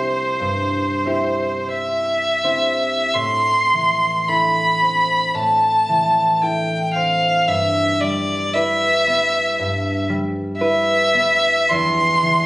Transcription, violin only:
0.00 1.72 C5 soft
1.73 3.16 E5 soft
3.14 4.29 C6 medium
4.28 5.36 B5 medium
5.34 6.43 A5 medium
6.42 6.93 G5 medium
6.93 7.50 F5 medium
7.48 8.02 E5 medium
8.01 8.55 D5 medium
8.53 10.09 E5 medium
10.58 11.70 E5 medium
11.69 12.45 C6 medium

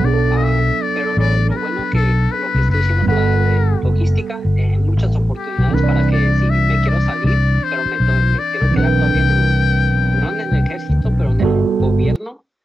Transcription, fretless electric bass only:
0.03 0.70 B1 medium
1.17 1.50 A1 medium
1.79 muted fretless electric bass stroke soft
1.93 2.26 B1 medium
2.55 2.67 C2 medium
2.68 3.02 F#1 medium
3.07 3.74 G1 medium
3.83 4.16 F#1 medium
4.44 4.97 G1 medium
4.97 5.30 A1 medium
5.58 5.71 B1 medium
5.73 7.07 C2 medium
7.24 7.58 C2 medium
7.86 muted fretless electric bass stroke soft
8.00 8.33 B1 medium
8.62 8.74 C2 medium
8.76 9.10 B1 medium
9.14 9.90 C2 medium
9.90 10.23 B1 medium
10.52 10.64 C2 medium
10.89 11.02 D2 medium
11.04 11.25 B1 medium
11.27 11.40 A1 medium
11.42 11.62 G1 loud
11.79 12.00 G1 medium
12.03 12.16 B1 medium

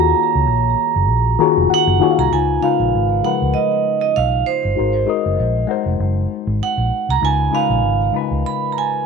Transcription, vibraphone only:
0.00 1.69 A#5 loud
1.74 2.21 F#5 loud
2.19 2.33 A#5 medium
2.33 2.64 G#5 medium
2.62 3.26 F5 medium
3.25 3.56 F#5 medium
3.54 4.00 D#5 medium
4.01 4.16 D#5 medium
4.16 4.45 F5 medium
4.46 5.04 C5 medium
6.63 7.11 F#5 medium
7.10 7.24 A#5 loud
7.25 7.56 G#5 loud
7.55 8.12 F5 medium
8.46 8.71 B5 medium
8.72 8.78 A#5 medium
8.78 9.05 G#5 medium

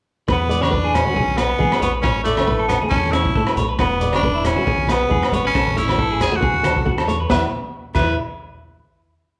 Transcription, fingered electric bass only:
0.29 1.02 E2 medium
1.16 1.53 B1 medium
1.60 1.70 E3 medium
1.81 2.00 A#1 medium
2.04 2.78 A1 medium
2.91 3.28 E2 medium
3.35 3.45 A2 medium
3.56 3.75 B1 medium
3.79 4.53 E1 medium
4.67 5.04 B1 medium
5.11 5.21 E2 medium
5.31 5.50 G#1 medium
5.55 6.29 A1 medium
6.42 6.79 D2 medium
6.86 7.06 D2 medium
7.08 7.28 E2 medium
7.30 7.43 E2 medium
7.95 8.16 E2 medium

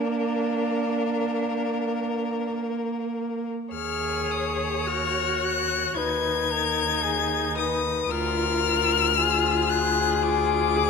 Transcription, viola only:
0.00 3.48 A#3 soft
3.73 4.88 G#4 soft
4.87 5.98 F#4 medium
5.96 8.10 D#4 soft
8.10 9.14 F4 medium
9.16 10.20 F4 medium
10.22 10.78 F4 medium
10.76 10.89 G#4 medium

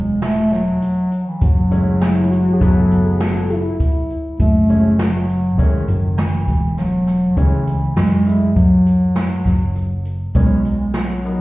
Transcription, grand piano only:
1.71 2.55 E3 medium
1.71 2.55 G#3 medium
1.71 2.55 A3 medium
1.71 2.55 C#4 medium
2.60 3.44 E3 medium
2.60 3.44 F#3 medium
2.60 3.44 A3 medium
2.60 3.44 B3 medium
4.69 4.90 E3 medium
4.69 4.90 G#3 medium
4.69 4.90 A3 medium
4.69 4.90 C#4 medium
5.58 5.79 E3 medium
5.58 5.79 G#3 medium
5.58 5.79 A3 medium
5.58 5.80 C#4 medium
7.37 7.58 E3 medium
7.37 7.58 G#3 medium
7.37 7.58 A3 medium
7.37 7.58 C#4 medium
8.26 8.47 E3 medium
8.26 8.47 G#3 soft
8.26 8.48 A3 soft
8.26 8.48 E4 medium
10.35 10.56 D#3 medium
10.35 10.56 F#3 soft
10.35 10.56 B3 medium
10.35 10.57 C#4 medium
11.25 11.41 D#3 medium
11.25 11.41 F#3 medium
11.25 11.41 B3 soft
11.25 11.41 D#4 medium

